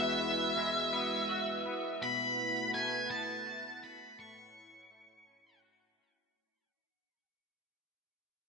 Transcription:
Already playing: clean electric guitar E2 G#3 B3 F#4, analog synth pad G#3 E4 F#4 B4 E5, lead electric guitar E5
0.57 clean electric guitar G#3
0.93 clean electric guitar B3
1.29 clean electric guitar F#4
1.66 clean electric guitar B3
2.01 clean electric guitar B2, analog synth pad A3 E4 B4 F#5, lead electric guitar B5
2.74 clean electric guitar A3, lead electric guitar G#5
3.10 clean electric guitar B3, lead electric guitar A5
3.46 clean electric guitar F#4
3.83 clean electric guitar B3, lead electric guitar B5
4.18 clean electric guitar A2, analog synth pad E4 C#5, lead electric guitar C#6
4.91 clean electric guitar A3
5.27 clean electric guitar C#4
5.62 clean electric guitar F#4
5.98 clean electric guitar C#4

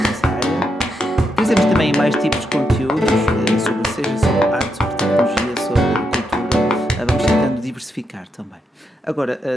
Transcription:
0.03 muted nylon-string guitar stroke, cajon slap, clap
0.23 nylon-string guitar F#3 A#3 C#4 F#4, cajon bass
0.42 nylon-string guitar F#2 C#3 F#3 A#3 C#4 F#4, clap
0.62 nylon-string guitar F#3 A#3 C#4 F#4
0.80 muted nylon-string guitar stroke, cajon slap, clap
1.00 nylon-string guitar F#3 A#3 C#4 F#4, clap
1.18 muted nylon-string guitar stroke, cajon bass
1.42 nylon-string guitar F#3 A3 D4 F#4
1.47 nylon-string guitar F#3 A3 D4 F#4
1.52 nylon-string guitar F#3 A3 D4 F#4
1.56 nylon-string guitar B2 F#3 A3 D4 F#4, cajon slap, clap
1.75 cajon bass
1.94 nylon-string guitar B2 F#3 A3 D4 F#4, cajon slap, clap
2.14 nylon-string guitar A3 D4 F#4
2.32 muted nylon-string guitar stroke, cajon slap, clap
2.52 nylon-string guitar A3 D4 F#4, clap
2.70 muted nylon-string guitar stroke, cajon bass
2.96 nylon-string guitar B2 E3 A3 E4 A4
3.01 nylon-string guitar B2 E3 A3 E4 A4
3.05 nylon-string guitar B2 E3 A3 E4 A4, cajon slap, clap
3.10 nylon-string guitar A2 B2 E3 A3 E4 A4
3.28 cajon bass
3.47 nylon-string guitar A2 B2 E3 A3 E4 A4, cajon slap, clap
3.67 nylon-string guitar E3 A3 E4 A4
3.85 muted nylon-string guitar stroke, cajon slap, clap
4.04 nylon-string guitar E3 A3 E4 A4, clap
4.23 nylon-string guitar G2 D3 F#3 B3 D4 G4, cajon bass
4.41 nylon-string guitar F#3 B3 D4 G4, cajon slap
4.60 muted nylon-string guitar stroke, cajon slap, clap
4.80 nylon-string guitar F#3 B3 D4 G4, cajon bass
4.99 nylon-string guitar G2 D3 F#3 B3 D4 G4, cajon slap, clap
5.20 nylon-string guitar F#3 B3 D4 G4
5.37 muted nylon-string guitar stroke, cajon slap, clap
5.57 nylon-string guitar F#3 B3 D4 G4, cajon slap, clap
5.75 nylon-string guitar F#2 C#3 F#3 A#3 C#4 F#4, cajon bass
5.95 nylon-string guitar F#3 A#3 C#4 F#4, cajon slap
6.13 muted nylon-string guitar stroke, cajon slap, clap
6.32 nylon-string guitar F#3 A#3 C#4 F#4, cajon slap
6.52 nylon-string guitar B2 F#3 A3 D4 F#4, cajon bass, clap
6.71 nylon-string guitar A3 D4 F#4
6.90 muted nylon-string guitar stroke, cajon bass, clap
7.09 nylon-string guitar A3 D4 F#4, cajon bass, clap
7.18 nylon-string guitar F#3 A3 D4 F#4
7.23 nylon-string guitar F#3 A3 D4 F#4
7.27 nylon-string guitar B2 F#3 A3 D4 F#4, cajon bass, clap

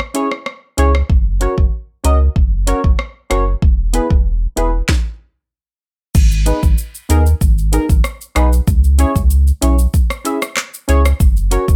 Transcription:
0.00 cross-stick
0.14 synth stab C#4 E4 G#4 C#5, closed hi-hat
0.32 cross-stick
0.46 cross-stick
0.77 sub bass C#2, synth stab C#4 E4 G#4 C#5, closed hi-hat
0.95 cross-stick
1.10 sub bass F#1, kick
1.41 synth stab C#4 F#4 A#4 C#5, closed hi-hat
1.58 sub bass F#1, kick
2.04 sub bass C#2, synth stab C#4 F#4 A#4 D#5, closed hi-hat
2.36 sub bass F#1, kick
2.67 synth stab C#4 F#4 A#4 C#5, closed hi-hat
2.84 sub bass F#1, kick
2.99 cross-stick
3.30 sub bass F#1, synth stab C#4 F#4 A#4 C#5, cross-stick, closed hi-hat
3.62 sub bass E1, kick
3.93 synth stab B3 E4 G#4 B4, closed hi-hat
4.10 sub bass E1, kick
4.56 sub bass E1, synth stab B3 E4 G#4 B4, closed hi-hat
4.89 kick, snare
6.15 sub bass G#1, kick, crash, shaker
6.31 shaker
6.46 synth stab B3 D#4 G#4 B4, closed hi-hat, shaker
6.63 sub bass G#1, kick, shaker
6.78 shaker
6.95 shaker
7.09 sub bass D#2, synth stab B3 D#4 G#4 A#4, closed hi-hat, shaker
7.26 shaker
7.41 sub bass G#1, kick, shaker
7.58 shaker
7.72 synth stab B3 D#4 G#4 A#4, closed hi-hat, shaker
7.89 sub bass G#1, kick, shaker
8.04 cross-stick, shaker
8.21 shaker
8.35 sub bass B1, synth stab B3 D#4 G#4 B4, cross-stick, closed hi-hat, shaker
8.53 shaker
8.68 sub bass C#2, kick, shaker
8.84 shaker
8.98 synth stab C#4 E4 G#4 C#5, closed hi-hat, shaker
9.16 sub bass C#2, kick, shaker
9.30 shaker
9.47 shaker
9.61 sub bass B1, synth stab C#4 E4 G#4 C#5, closed hi-hat, shaker
9.79 shaker
9.94 kick, shaker
10.10 cross-stick, shaker
10.24 synth stab C#4 E4 G#4 E5, closed hi-hat, shaker
10.42 cross-stick, shaker
10.57 cross-stick, clap, shaker
10.74 shaker
10.88 sub bass C#2, synth stab C#4 E4 G#4 C#5, closed hi-hat, shaker
11.06 cross-stick, shaker
11.20 sub bass F#1, kick, shaker
11.37 shaker
11.51 synth stab C#4 F#4 A#4 C#5, closed hi-hat, shaker
11.68 sub bass F#1, kick, shaker

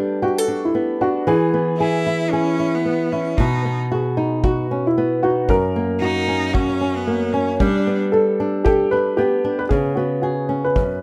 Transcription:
Already playing: nylon-string guitar G3 B3 D4 A4, upright piano G4
0.22 upright piano F#4, nylon-string guitar G4
0.38 nylon-string guitar A4
0.48 nylon-string guitar D4
0.65 upright piano E4
0.75 nylon-string guitar B3
1.01 nylon-string guitar D4, upright piano F#4
1.27 nylon-string guitar E3, upright piano G#4
1.54 nylon-string guitar B3
1.79 cello E4, nylon-string guitar G#4
2.06 nylon-string guitar E4
2.31 cello C#4, nylon-string guitar G#4
2.60 nylon-string guitar E4
2.75 cello B3
2.85 nylon-string guitar B3
3.12 cello C#4, nylon-string guitar E4
3.38 nylon-string guitar B2, cello D#4, kick
3.65 nylon-string guitar B3
3.92 nylon-string guitar F#4, upright piano G#4
4.17 nylon-string guitar D#4
4.44 nylon-string guitar F#4, upright piano F#4, kick
4.71 nylon-string guitar C#4
4.87 upright piano E4
4.98 nylon-string guitar B3
5.23 nylon-string guitar D#4, upright piano F#4
5.49 nylon-string guitar F#2, upright piano A#4, kick
5.76 nylon-string guitar A#3
6.01 cello D#4, nylon-string guitar F#4
6.28 nylon-string guitar C#4
6.53 cello C#4, nylon-string guitar F#4, kick
6.81 nylon-string guitar C#4
6.96 cello B3
7.07 nylon-string guitar A#3
7.33 cello C#4, nylon-string guitar C#4
7.60 nylon-string guitar G3, cello D4, kick
7.87 nylon-string guitar B3
8.12 upright piano A4, nylon-string guitar A4
8.40 nylon-string guitar D4
8.65 upright piano G4, nylon-string guitar A4, kick
8.91 nylon-string guitar D4, upright piano B4
9.17 nylon-string guitar B3, upright piano G4
9.44 nylon-string guitar D4
9.59 upright piano B4
9.69 nylon-string guitar C#3, upright piano G#4, kick
9.95 nylon-string guitar B3, upright piano F#4
10.22 upright piano F#4, nylon-string guitar G#4
10.49 nylon-string guitar C#4
10.64 upright piano B4
10.76 nylon-string guitar F#2, kick

